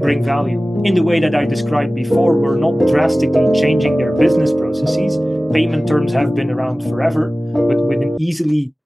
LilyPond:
<<
  \new Staff \with { instrumentName = "Felt piano" } { \time 4/4 \key bes \phrygian \tempo 4 = 88 << { r2. bes'4 | c''8. ees''8. d''8 c''4 ees''8. r16 | r2. d''4 | } \\ { r2. <des' f'>4 | <ees' a'>8. <a' c''>4~ <a' c''>16 <ees' a'>4 <a' c''>4 | r2. <f' bes'>4 | } >> }
  \new Staff \with { instrumentName = "Felt piano" } { \clef bass \time 4/4 \key bes \phrygian bes,8 f8 aes4 bes,4 aes4 | f,8 c8 a4 c'4 ees4 | bes,8 f8 d'4 bes,4 d'4 | }
>>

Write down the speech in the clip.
bring value. In the way that I described before, we're not drastically changing their business processes. Payment terms have been around forever, but with an easily